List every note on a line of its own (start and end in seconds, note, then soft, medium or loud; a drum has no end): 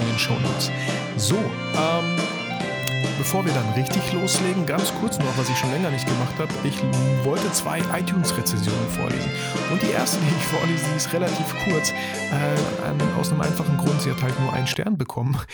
0.00 0.20 C2 medium
0.00 0.43 C4 medium
0.00 0.30 D4 medium
0.00 0.45 D4 medium
0.00 0.30 G4 medium
0.00 0.44 G4 medium
0.00 0.31 C5 medium
0.00 0.46 C5 medium
0.00 0.31 D5 medium
0.00 0.32 D5 loud
0.00 kick loud
0.00 crash loud
0.24 0.96 C3 loud
0.35 0.70 F5 medium
0.43 0.87 C4 medium
0.43 0.74 D4 medium
0.43 0.88 D4 medium
0.43 0.74 G4 medium
0.43 0.88 G4 medium
0.43 0.74 C5 medium
0.43 0.89 C5 medium
0.43 0.74 E5 medium
0.43 snare medium
0.43 closed hi-hat medium
0.68 0.90 E5 loud
0.86 1.09 C4 medium
0.86 1.17 D4 medium
0.86 1.10 D4 medium
0.86 1.17 G4 medium
0.86 1.09 G4 medium
0.86 1.18 C5 medium
0.86 1.07 C5 medium
0.86 1.13 D5 loud
0.86 1.18 F5 medium
0.86 snare loud
0.86 closed hi-hat medium
1.09 1.28 C2 medium
1.09 1.32 D4 soft
1.09 1.32 G4 medium
1.09 1.31 C5 medium
1.09 1.31 C5 loud
1.30 2.03 A#1 loud
1.30 1.74 A#2 medium
1.30 1.75 D3 medium
1.30 1.73 A#3 medium
1.30 1.74 C4 medium
1.30 1.61 F4 medium
1.30 1.75 F4 medium
1.30 1.54 A#4 loud
1.30 1.61 A#4 medium
1.30 1.61 C5 medium
1.30 1.77 C5 medium
1.30 1.62 D5 medium
1.30 kick loud
1.30 closed hi-hat medium
1.52 2.40 D5 loud
1.74 2.16 A#3 medium
1.74 2.18 C4 medium
1.74 2.04 F4 medium
1.74 2.18 F4 medium
1.74 2.04 A#4 medium
1.74 2.04 C5 medium
1.74 2.20 C5 medium
1.74 2.05 D5 medium
1.74 snare medium
1.74 closed hi-hat medium
2.16 2.60 A#3 medium
2.16 2.61 C4 medium
2.16 2.47 F4 medium
2.16 2.62 F4 medium
2.16 2.47 A#4 medium
2.16 2.48 C5 medium
2.16 2.63 C5 medium
2.16 2.48 E5 medium
2.16 snare medium
2.16 closed hi-hat medium
2.39 2.58 A#1 loud
2.39 2.51 F5 loud
2.50 2.60 G5 loud
2.60 2.79 C2 medium
2.60 3.03 C4 medium
2.60 2.90 D4 medium
2.60 3.04 D4 medium
2.60 2.90 G4 medium
2.60 3.06 G4 medium
2.60 2.91 C5 medium
2.60 3.07 C5 medium
2.60 2.91 D5 medium
2.60 3.27 E5 loud
2.60 kick loud
2.60 closed hi-hat medium
2.83 3.55 C3 loud
3.02 3.26 C4 medium
3.02 3.33 D4 medium
3.02 3.26 D4 medium
3.02 3.33 G4 medium
3.02 3.33 C5 medium
3.02 3.33 D5 medium
3.02 snare medium
3.02 closed hi-hat medium
3.06 3.26 G4 medium
3.06 3.24 C5 medium
3.25 3.47 D4 soft
3.25 3.48 G4 soft
3.25 3.47 C5 soft
3.25 3.50 D5 loud
3.46 3.91 C4 medium
3.46 3.76 D4 medium
3.46 3.91 D4 medium
3.46 3.77 G4 medium
3.46 3.92 G4 medium
3.46 3.77 C5 medium
3.46 3.77 F5 medium
3.46 3.91 G5 loud
3.46 snare medium
3.46 closed hi-hat medium
3.51 3.93 C5 medium
3.69 3.87 C2 medium
3.89 4.63 C2 medium
3.89 4.34 C3 medium
3.89 4.34 F3 medium
3.89 4.33 G3 medium
3.89 4.35 C4 medium
3.89 4.19 F4 medium
3.89 4.20 G4 medium
3.89 4.35 G4 medium
3.89 4.20 C5 medium
3.89 4.37 F5 loud
3.89 4.20 F5 medium
3.89 kick loud
3.89 closed hi-hat medium
3.93 4.35 C5 medium
4.33 4.56 G3 medium
4.33 4.57 C4 medium
4.33 4.63 F4 medium
4.33 4.64 G4 medium
4.33 4.56 G4 medium
4.33 4.64 C5 medium
4.33 4.57 D5 medium
4.33 4.64 F5 medium
4.33 snare medium
4.33 closed hi-hat medium
4.37 4.55 C5 medium
4.56 4.76 G3 soft
4.56 4.78 C4 soft
4.56 4.78 G4 medium
4.56 4.99 C5 medium
4.56 4.77 C5 soft
4.76 5.21 G3 medium
4.76 5.21 C4 medium
4.76 5.06 F4 medium
4.76 5.07 G4 medium
4.76 5.22 G4 medium
4.76 5.07 C5 medium
4.76 5.07 F5 medium
4.76 snare medium
4.81 5.22 C5 medium
4.92 mid tom medium
4.99 5.17 G2 medium
5.06 floor tom loud
5.19 5.75 C2 medium
5.19 5.64 C3 medium
5.19 5.64 E3 medium
5.19 5.63 G3 medium
5.19 5.65 C4 medium
5.19 5.49 E4 medium
5.19 5.65 E4 loud
5.19 5.50 G4 medium
5.19 5.50 C5 loud
5.19 kick loud
5.19 crash loud
5.23 5.67 C5 medium
5.45 5.65 A5 loud
5.62 5.86 G3 medium
5.62 5.86 C4 medium
5.62 5.93 E4 medium
5.62 5.85 E4 medium
5.62 5.93 G4 medium
5.62 5.94 D5 medium
5.62 closed hi-hat medium
5.67 5.84 C5 medium
5.67 5.86 G5 medium
5.85 6.40 C2 loud
5.85 6.05 G3 soft
5.85 6.06 C4 soft
5.85 6.07 E4 soft
5.85 6.07 C5 soft
5.85 6.12 E5 loud
6.05 6.28 G3 medium
6.05 6.28 C4 medium
6.05 6.36 E4 medium
6.05 6.27 E4 medium
6.05 6.37 G4 medium
6.05 6.37 C5 medium
6.05 snare medium
6.05 closed hi-hat medium
6.09 6.26 C5 medium
6.09 6.34 G5 medium
6.27 6.49 G3 soft
6.27 6.50 C4 soft
6.27 6.50 E4 soft
6.27 6.50 C5 medium
6.32 6.55 E5 loud
6.48 7.23 G2 loud
6.48 6.94 C3 medium
6.48 6.94 E3 medium
6.48 6.91 G3 medium
6.48 6.93 C4 medium
6.48 6.79 E4 medium
6.48 6.93 E4 medium
6.48 6.80 G4 medium
6.48 6.80 A#4 medium
6.48 6.95 C5 medium
6.48 kick loud
6.48 closed hi-hat medium
6.54 6.73 D5 medium
6.75 6.95 C5 medium
6.92 7.15 G3 medium
6.92 7.15 C4 medium
6.92 7.23 E4 medium
6.92 7.14 E4 medium
6.92 7.23 G4 medium
6.92 7.13 C5 medium
6.92 7.24 D5 medium
6.92 closed hi-hat medium
6.97 7.38 C5 medium
7.14 7.35 G3 soft
7.14 7.36 C4 soft
7.14 7.37 E4 soft
7.14 7.37 C5 soft
7.35 7.80 G3 medium
7.35 7.81 C4 medium
7.35 7.66 E4 medium
7.35 7.81 E4 medium
7.35 7.67 G4 medium
7.35 7.67 C5 medium
7.35 7.82 C5 medium
7.35 snare medium
7.35 closed hi-hat medium
7.79 8.35 F2 medium
7.79 8.24 F3 medium
7.79 8.22 A3 medium
7.79 8.24 C4 medium
7.79 8.09 F4 medium
7.79 8.25 F4 medium
7.79 8.10 A4 medium
7.79 8.25 A4 medium
7.79 8.10 C5 loud
7.79 kick loud
7.79 closed hi-hat medium
8.21 8.46 A3 medium
8.21 8.46 C4 medium
8.21 8.53 F4 medium
8.21 8.53 A4 medium
8.21 8.53 C5 medium
8.21 closed hi-hat medium
8.26 8.46 F4 medium
8.26 8.45 A4 medium
8.45 9.00 F2 medium
8.45 8.67 C4 soft
8.45 8.68 F4 soft
8.45 8.68 A4 medium
8.67 9.10 A3 medium
8.67 9.12 C4 medium
8.67 8.97 F4 medium
8.67 9.12 F4 medium
8.67 8.97 A4 medium
8.67 9.12 A4 medium
8.67 8.98 C5 medium
8.67 8.89 C5 loud
8.67 snare medium
8.67 closed hi-hat medium
8.91 9.11 D#5 loud
9.08 9.84 C2 loud
9.08 9.54 F3 medium
9.08 9.53 A3 medium
9.08 9.39 F4 medium
9.08 9.40 A4 medium
9.08 9.40 D5 medium
9.08 kick loud
9.08 closed hi-hat medium
9.12 9.55 C4 medium
9.12 9.55 F4 medium
9.12 9.55 A4 medium
9.12 9.54 F5 loud
9.53 9.95 A3 medium
9.53 9.97 C4 medium
9.53 9.83 F4 medium
9.53 9.98 F4 medium
9.53 9.84 A4 medium
9.53 9.84 C5 medium
9.53 snare medium
9.57 9.98 A4 medium
9.57 9.81 D#5 loud
9.79 10.00 C5 loud
9.79 snare medium
9.96 10.40 A3 medium
9.96 10.41 C4 medium
9.96 10.27 F4 medium
9.96 10.42 F4 medium
9.96 10.19 G4 loud
9.96 10.27 A4 medium
9.96 10.42 A4 medium
9.96 10.27 C5 medium
9.96 snare medium
10.13 snare loud
10.22 11.04 E4 loud
10.27 snare medium
10.40 10.95 C2 loud
10.40 10.84 C3 medium
10.40 10.84 E3 medium
10.40 10.83 G3 medium
10.40 10.84 C4 medium
10.40 10.70 E4 medium
10.40 10.85 E4 medium
10.40 10.70 G4 medium
10.40 10.70 C5 medium
10.40 10.87 C5 medium
10.40 kick loud
10.40 crash loud
10.82 11.25 G3 medium
10.82 11.27 C4 medium
10.82 11.13 E4 medium
10.82 11.28 E4 medium
10.82 11.13 G4 medium
10.82 11.14 C5 medium
10.82 closed hi-hat medium
10.87 11.29 C5 medium
11.06 11.61 C2 medium
11.26 11.70 G3 medium
11.26 11.72 C4 medium
11.26 11.56 E4 medium
11.26 11.71 E4 medium
11.26 11.57 G4 medium
11.26 11.57 A4 medium
11.26 11.72 C5 medium
11.26 11.49 G5 loud
11.26 snare loud
11.26 closed hi-hat medium
11.51 11.96 E5 loud
11.70 12.43 G2 loud
11.70 12.14 C3 medium
11.70 12.14 E3 medium
11.70 12.12 G3 medium
11.70 12.15 C4 medium
11.70 12.00 E4 medium
11.70 12.14 E4 medium
11.70 12.00 G4 medium
11.70 12.01 C5 medium
11.70 12.16 C5 medium
11.70 kick loud
11.70 closed hi-hat medium
11.95 12.15 G5 loud
12.12 12.56 G3 medium
12.12 12.58 C4 medium
12.12 12.43 E4 medium
12.12 12.58 E4 medium
12.12 12.43 G4 medium
12.12 12.43 A4 medium
12.12 closed hi-hat medium
12.16 12.60 C5 medium
12.16 12.37 E5 loud
12.37 12.57 C5 loud
12.54 13.00 G3 medium
12.54 12.85 E4 medium
12.54 12.86 G4 medium
12.54 12.87 C5 medium
12.54 snare loud
12.54 closed hi-hat medium
12.59 13.00 C4 medium
12.59 13.01 E4 medium
12.59 13.02 C5 medium
12.59 12.80 C5 loud
12.99 13.55 F2 medium
12.99 13.43 F3 medium
12.99 13.42 A3 medium
12.99 13.44 C4 medium
12.99 13.29 F4 medium
12.99 13.44 F4 medium
12.99 13.30 A4 medium
12.99 13.30 C5 loud
12.99 13.46 C5 loud
12.99 kick loud
12.99 closed hi-hat medium
13.42 13.65 A3 medium
13.42 13.66 C4 medium
13.42 13.72 F4 medium
13.42 13.66 F4 medium
13.42 13.73 A4 medium
13.42 13.73 C5 medium
13.42 closed hi-hat medium
13.46 13.64 C5 medium
13.65 14.20 F2 loud
13.65 13.87 C4 medium
13.65 13.88 F4 medium
13.65 13.87 C5 medium
13.85 14.09 A3 medium
13.85 14.09 C4 medium
13.85 14.16 F4 medium
13.85 14.09 F4 medium
13.85 14.16 A4 medium
13.85 14.16 C5 medium
13.85 snare medium
13.85 closed hi-hat medium
13.90 14.08 C5 medium
13.90 14.13 D6 loud
14.09 14.30 C4 soft
14.09 14.31 F4 soft
14.09 14.30 C5 medium
14.09 14.31 C6 loud
14.28 14.74 C2 loud
14.28 14.74 F3 medium
14.28 14.71 A3 medium
14.28 14.73 C4 medium
14.28 14.59 F4 medium
14.28 14.74 F4 medium
14.28 14.59 A4 medium
14.28 14.60 C5 medium
14.28 kick loud
14.28 closed hi-hat medium
14.32 14.74 C5 loud
14.32 14.56 A5 loud
14.54 14.74 G5 loud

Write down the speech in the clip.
in den Show Notes. So, ähm, Bevor wir dann richtig loslegen, ganz kurz noch, was ich schon länger nicht gemacht habe. Ich wollte zwei iTunes-Rezessionen vorlesen. Und die erste, die ich vorlese, die ist relativ kurz, äh, an, aus einem einfachen Grund. Sie hat halt nur einen Stern bekommen.